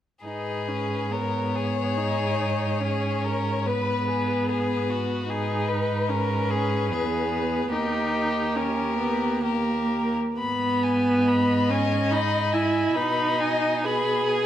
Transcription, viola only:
0.24 0.70 D#4 soft
0.68 1.13 C#4 soft
1.11 1.98 B3 soft
1.97 2.39 D#4 soft
2.40 2.83 D#4 soft
2.81 3.68 C#4 soft
3.66 5.28 B3 soft
5.29 6.11 D#4 soft
6.09 6.93 C#4 soft
6.91 7.74 B3 soft
7.72 8.57 D#4 soft
8.56 8.98 C#4 soft
8.98 9.45 B3 soft
9.43 10.17 A#3 soft
10.38 11.71 B3 soft
11.70 12.13 C#4 soft
12.11 12.54 D#4 soft
12.53 12.97 E4 soft
12.95 13.86 D#4 medium
13.85 14.46 G#4 soft

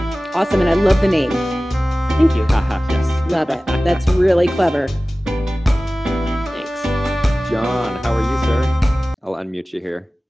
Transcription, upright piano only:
0.51 0.68 B3 medium
0.51 0.68 D4 medium
0.51 0.69 G4 medium
0.51 0.69 B4 loud
1.30 1.47 B3 medium
1.30 1.47 D4 medium
1.30 1.48 G4 medium
1.30 1.48 B4 medium
2.10 2.26 C4 medium
2.10 2.27 E4 medium
2.10 2.27 G4 medium
2.10 2.27 C5 medium
2.89 3.06 C4 medium
2.89 3.06 E4 medium
2.89 3.06 G4 medium
2.89 3.06 C5 medium
3.68 3.85 C4 medium
3.68 3.85 E4 medium
3.68 3.85 G4 medium
3.68 3.85 C5 loud
4.47 4.64 C4 medium
4.47 4.64 E4 medium
4.47 4.64 G4 medium
4.47 4.64 C5 loud
4.68 4.76 G4 soft
4.68 4.76 C5 soft
5.25 5.43 B3 medium
5.25 5.43 D4 medium
5.25 5.43 G4 medium
5.25 5.43 B4 medium
6.05 6.22 B3 medium
6.05 6.22 D4 medium
6.05 6.22 G4 medium
6.05 6.23 B4 loud
6.84 7.01 B3 loud
6.84 7.01 D4 medium
6.84 7.01 G4 medium
6.84 7.02 B4 loud
7.63 7.80 B3 medium
7.63 7.80 D4 medium
7.63 7.81 G4 medium
7.63 7.81 B4 loud
7.84 7.92 G4 soft
7.84 7.92 B4 soft
8.42 8.59 C4 medium
8.42 8.59 E4 medium
8.42 8.59 G4 medium
8.42 8.59 C5 loud

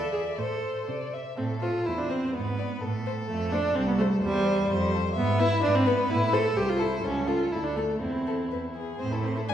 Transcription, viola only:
0.00 0.12 A4 medium
0.13 0.21 G#4 medium
0.39 0.88 A4 medium
1.37 1.45 C4 medium
1.62 1.87 F4 medium
1.86 2.00 E4 medium
1.98 2.11 D4 medium
2.10 2.36 C4 medium
2.35 3.06 B3 medium
3.28 3.54 A3 medium
3.53 3.77 D4 medium
3.75 3.87 C4 medium
3.88 3.92 B3 medium
3.98 4.06 A3 medium
4.22 4.91 G3 medium
5.17 5.41 B3 medium
5.40 5.62 E4 medium
5.63 5.77 D4 medium
5.75 5.88 C4 medium
5.87 6.12 B3 medium
6.10 6.35 E4 medium
6.34 6.58 A4 medium
6.57 6.71 G4 medium
6.70 6.82 F4 medium
6.80 7.03 E4 medium
7.04 7.29 C#4 medium
7.27 7.53 F4 medium
7.52 7.66 E4 medium
7.64 7.78 D4 medium
7.76 8.02 A3 soft
8.00 8.50 C4 soft
9.00 9.13 C4 medium
9.12 9.25 E4 medium
9.24 9.38 C4 medium
9.36 9.47 E4 soft
9.48 9.53 D4 medium

